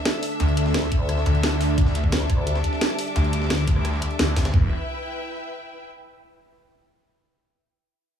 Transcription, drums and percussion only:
0.05 snare loud
0.05 closed hi-hat medium
0.14 cross-stick soft
0.23 closed hi-hat medium
0.23 open hi-hat medium
0.31 closed hi-hat soft
0.40 closed hi-hat medium
0.49 closed hi-hat soft
0.57 closed hi-hat loud
0.57 closed hi-hat medium
0.66 snare soft
0.74 snare loud
0.74 closed hi-hat medium
0.83 snare soft
0.92 kick loud
0.92 closed hi-hat medium
1.09 cross-stick soft
1.09 closed hi-hat medium
1.18 snare soft
1.26 closed hi-hat medium
1.35 closed hi-hat soft
1.43 snare loud
1.43 closed hi-hat medium
1.61 closed hi-hat medium
1.61 open hi-hat medium
1.78 kick loud
1.78 closed hi-hat medium
1.87 snare soft
1.95 closed hi-hat medium
1.95 closed hi-hat loud
2.04 kick medium
2.12 snare loud
2.12 closed hi-hat medium
2.21 closed hi-hat soft
2.30 kick loud
2.30 cross-stick soft
2.30 closed hi-hat medium
2.30 closed hi-hat loud
2.38 cross-stick soft
2.47 closed hi-hat medium
2.55 snare medium
2.64 closed hi-hat medium
2.73 snare soft
2.81 snare loud
2.81 closed hi-hat medium
2.90 cross-stick soft
2.99 closed hi-hat medium
2.99 open hi-hat medium
3.07 closed hi-hat soft
3.16 closed hi-hat medium
3.24 closed hi-hat soft
3.33 closed hi-hat medium
3.33 closed hi-hat loud
3.42 snare soft
3.50 snare loud
3.50 closed hi-hat medium
3.59 snare soft
3.68 kick loud
3.68 closed hi-hat medium
3.68 closed hi-hat loud
3.76 cross-stick soft
3.85 cross-stick soft
3.85 closed hi-hat medium
3.93 snare soft
4.02 closed hi-hat loud
4.02 closed hi-hat medium
4.11 closed hi-hat soft
4.19 snare loud
4.19 closed hi-hat medium
4.28 snare soft
4.36 kick medium
4.36 snare soft
4.36 snare loud
4.36 closed hi-hat medium
4.36 open hi-hat medium
4.45 snare loud
4.45 closed hi-hat medium
4.54 kick loud
4.54 floor tom loud

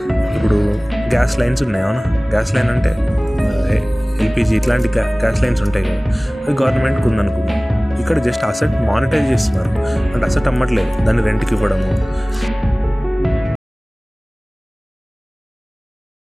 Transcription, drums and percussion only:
0.10 kick loud
0.10 closed hi-hat medium
0.30 closed hi-hat medium
0.40 kick medium
0.51 closed hi-hat medium
0.71 closed hi-hat medium
0.92 snare loud
0.92 clap loud
0.92 closed hi-hat medium
1.12 kick loud
1.12 closed hi-hat medium
1.33 closed hi-hat medium
1.53 closed hi-hat medium
1.74 closed hi-hat medium
1.95 closed hi-hat medium
2.05 kick medium
2.15 closed hi-hat medium
2.36 closed hi-hat medium
2.56 snare loud
2.56 clap loud
2.56 closed hi-hat medium
2.77 kick loud
2.77 closed hi-hat medium
2.97 closed hi-hat medium
3.08 kick medium
3.18 closed hi-hat medium
3.38 kick loud
3.38 closed hi-hat medium
3.59 closed hi-hat medium
3.69 kick medium
3.79 closed hi-hat medium
4.00 closed hi-hat medium
4.21 snare loud
4.21 clap loud
4.21 closed hi-hat medium
4.41 kick loud
4.41 closed hi-hat medium
4.62 closed hi-hat medium
4.82 closed hi-hat medium
5.03 closed hi-hat medium
5.23 closed hi-hat medium
5.30 kick loud
5.30 closed hi-hat medium
5.37 closed hi-hat soft
5.44 closed hi-hat medium
5.64 closed hi-hat medium
5.85 snare loud
5.85 clap loud
5.85 closed hi-hat medium
6.05 kick loud
6.05 closed hi-hat medium
6.67 kick loud
6.67 closed hi-hat medium
6.67 crash loud
6.88 closed hi-hat medium
6.98 kick loud
7.08 closed hi-hat medium
7.19 cross-stick medium
7.29 closed hi-hat medium
7.49 snare loud
7.49 clap loud
7.49 closed hi-hat medium
7.70 kick loud
7.70 closed hi-hat medium
7.90 closed hi-hat medium
8.11 cross-stick medium
8.11 closed hi-hat medium
8.31 closed hi-hat medium
8.52 closed hi-hat medium
8.62 kick loud
8.73 closed hi-hat medium
8.83 cross-stick medium
8.93 closed hi-hat medium
9.14 snare loud
9.14 clap loud
9.14 closed hi-hat medium
9.34 kick loud
9.34 closed hi-hat medium
9.55 closed hi-hat medium
9.65 kick medium
9.75 cross-stick loud
9.75 closed hi-hat medium
9.96 kick loud
9.96 closed hi-hat medium
10.16 closed hi-hat medium
10.27 kick medium
10.37 closed hi-hat medium
10.47 cross-stick medium
10.58 closed hi-hat medium
10.78 snare loud
10.78 clap loud
10.78 closed hi-hat medium
10.99 kick loud
10.99 closed hi-hat medium
11.19 closed hi-hat medium
11.40 cross-stick loud
11.40 closed hi-hat medium
11.91 kick loud
12.42 snare loud
12.42 clap loud
12.63 kick loud
13.25 kick loud
13.25 closed hi-hat medium
13.45 closed hi-hat medium

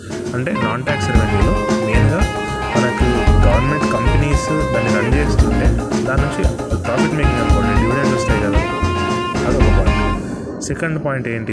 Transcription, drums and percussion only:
0.10 snare medium
0.24 snare soft
0.50 high tom medium
0.62 mid tom medium
0.89 floor tom loud
1.03 floor tom medium
1.15 kick loud
1.15 closed hi-hat medium
1.30 closed hi-hat soft
1.41 kick medium
1.41 closed hi-hat medium
1.56 closed hi-hat medium
1.69 snare loud
1.82 closed hi-hat medium
1.94 kick medium
1.94 closed hi-hat medium
2.09 closed hi-hat medium
2.21 kick loud
2.21 closed hi-hat loud
2.36 closed hi-hat medium
2.48 closed hi-hat medium
2.62 closed hi-hat soft
2.75 snare loud
2.88 closed hi-hat medium
3.00 kick medium
3.00 open hi-hat medium
3.14 snare soft
3.14 closed hi-hat medium
3.27 kick loud
3.27 closed hi-hat medium
3.41 closed hi-hat soft
3.53 kick medium
3.53 closed hi-hat medium
3.68 closed hi-hat soft
3.81 snare loud
3.95 closed hi-hat medium
4.06 kick medium
4.06 closed hi-hat medium
4.21 closed hi-hat soft
4.33 kick medium
4.33 closed hi-hat loud
4.48 closed hi-hat medium
4.60 closed hi-hat medium
4.74 closed hi-hat medium
4.87 snare loud
5.01 closed hi-hat medium
5.12 kick loud
5.12 open hi-hat medium
5.26 snare soft
5.26 closed hi-hat medium
5.39 kick loud
5.39 closed hi-hat medium
5.54 closed hi-hat soft
5.65 kick medium
5.65 closed hi-hat medium
5.79 closed hi-hat medium
5.92 snare loud
6.05 closed hi-hat soft
6.17 kick medium
6.17 closed hi-hat medium
6.31 closed hi-hat soft
6.43 kick loud
6.43 closed hi-hat loud
6.58 closed hi-hat medium
6.70 closed hi-hat medium
6.84 closed hi-hat medium
6.97 snare loud
7.11 closed hi-hat medium
7.23 kick loud
7.23 open hi-hat medium
7.37 snare soft
7.37 closed hi-hat medium
7.49 kick loud
7.49 closed hi-hat loud
7.64 closed hi-hat soft
7.75 kick medium
7.75 closed hi-hat medium
7.91 closed hi-hat medium
8.03 snare loud
8.17 closed hi-hat medium
8.29 kick medium
8.29 closed hi-hat medium
8.43 closed hi-hat medium
8.55 kick loud
8.55 snare medium
8.82 snare medium
8.96 snare medium
9.09 snare medium
9.35 snare loud
9.49 snare medium
9.61 kick loud
9.61 snare medium
9.87 kick loud
9.87 crash medium

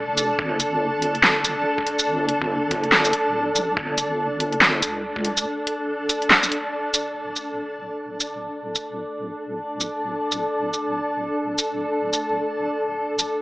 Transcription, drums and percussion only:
0.17 closed hi-hat medium
0.17 shaker medium
0.39 kick loud
0.60 closed hi-hat medium
0.60 shaker medium
1.02 closed hi-hat medium
1.15 closed hi-hat soft
1.23 snare loud
1.23 clap medium
1.44 closed hi-hat medium
1.44 shaker medium
1.78 kick medium
1.87 closed hi-hat medium
1.99 shaker medium
2.29 closed hi-hat medium
2.42 kick medium
2.71 kick loud
2.71 closed hi-hat medium
2.84 closed hi-hat soft
2.92 snare loud
2.92 clap medium
3.05 shaker medium
3.13 closed hi-hat medium
3.56 closed hi-hat medium
3.56 shaker medium
3.77 kick loud
3.98 closed hi-hat medium
3.98 shaker medium
4.40 closed hi-hat medium
4.53 closed hi-hat soft
4.61 snare loud
4.61 clap medium
4.82 closed hi-hat medium
4.82 shaker medium
5.16 kick medium
5.25 closed hi-hat medium
5.37 shaker medium
5.67 closed hi-hat medium
6.09 closed hi-hat medium
6.09 shaker medium
6.22 closed hi-hat soft
6.30 snare loud
6.30 clap loud
6.43 snare soft
6.43 shaker medium
6.52 closed hi-hat medium
6.94 closed hi-hat medium
6.94 shaker medium
7.36 shaker medium
8.20 shaker medium
8.75 shaker medium
9.80 shaker medium
10.32 shaker medium
10.74 shaker medium
11.58 shaker medium
12.13 shaker medium
13.19 shaker medium

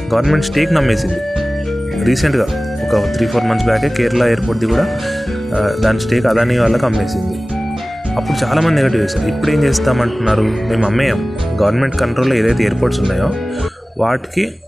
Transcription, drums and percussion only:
0.24 kick medium
0.24 closed hi-hat medium
0.24 shaker medium
0.52 cross-stick medium
0.52 closed hi-hat soft
0.52 shaker soft
0.80 closed hi-hat soft
1.07 kick soft
1.07 closed hi-hat soft
1.07 shaker medium
1.35 kick medium
1.35 cross-stick medium
1.35 closed hi-hat medium
1.35 shaker medium
1.63 closed hi-hat soft
1.63 shaker soft
1.92 closed hi-hat soft
2.19 kick medium
2.19 closed hi-hat soft
2.19 shaker medium
2.47 kick medium
2.47 cross-stick medium
2.47 closed hi-hat medium
2.47 shaker medium
2.75 closed hi-hat soft
2.75 shaker soft
3.04 closed hi-hat soft
3.31 cross-stick soft
3.31 closed hi-hat soft
3.31 shaker medium
3.59 kick medium
3.59 closed hi-hat soft
3.59 shaker medium
3.86 closed hi-hat soft
3.86 shaker soft
4.14 cross-stick medium
4.14 closed hi-hat soft
4.14 shaker medium
4.43 kick soft
4.43 closed hi-hat soft
4.43 shaker medium
4.71 kick medium
4.71 closed hi-hat medium
4.71 shaker medium
4.99 cross-stick medium
4.99 closed hi-hat soft
4.99 shaker soft
5.26 closed hi-hat soft
5.54 kick soft
5.54 closed hi-hat soft
5.54 shaker medium
5.82 kick medium
5.82 cross-stick medium
5.82 closed hi-hat medium
5.82 shaker medium
6.10 closed hi-hat soft
6.10 shaker soft
6.38 closed hi-hat soft
6.38 shaker medium
6.65 kick medium
6.65 closed hi-hat soft
6.65 shaker medium
6.93 kick medium
6.93 cross-stick medium
6.93 closed hi-hat soft
6.93 shaker medium
7.21 closed hi-hat soft
7.21 shaker soft
7.49 closed hi-hat soft
7.49 shaker medium
7.76 cross-stick medium
7.76 closed hi-hat soft
7.76 shaker soft
8.05 kick medium
8.05 closed hi-hat soft
8.05 shaker medium
8.33 closed hi-hat soft
8.33 shaker soft
8.60 cross-stick medium
8.60 closed hi-hat soft
8.60 shaker medium
8.88 closed hi-hat soft
8.88 shaker soft
9.16 kick medium
9.16 closed hi-hat soft
9.16 shaker medium
9.43 cross-stick medium
9.43 closed hi-hat soft
9.43 shaker soft
9.71 closed hi-hat soft
9.71 shaker medium
9.99 closed hi-hat soft
9.99 shaker soft
10.27 kick medium
10.27 cross-stick medium
10.27 closed hi-hat soft
10.27 shaker medium
10.54 closed hi-hat soft
10.54 shaker soft
10.82 closed hi-hat soft
10.82 shaker medium
11.10 closed hi-hat soft
11.10 shaker soft
11.38 kick medium
11.38 cross-stick medium
11.38 closed hi-hat soft
11.38 shaker medium
11.65 closed hi-hat soft
11.65 shaker soft
11.92 closed hi-hat soft
11.92 shaker medium
12.21 cross-stick medium
12.21 closed hi-hat soft
12.21 shaker soft
12.48 kick medium
12.48 closed hi-hat soft
12.48 shaker medium
12.76 closed hi-hat soft
12.76 shaker soft
13.04 cross-stick medium
13.04 closed hi-hat soft
13.04 shaker medium
13.31 closed hi-hat soft
13.31 shaker soft
13.59 kick medium
13.59 closed hi-hat soft
13.59 shaker medium

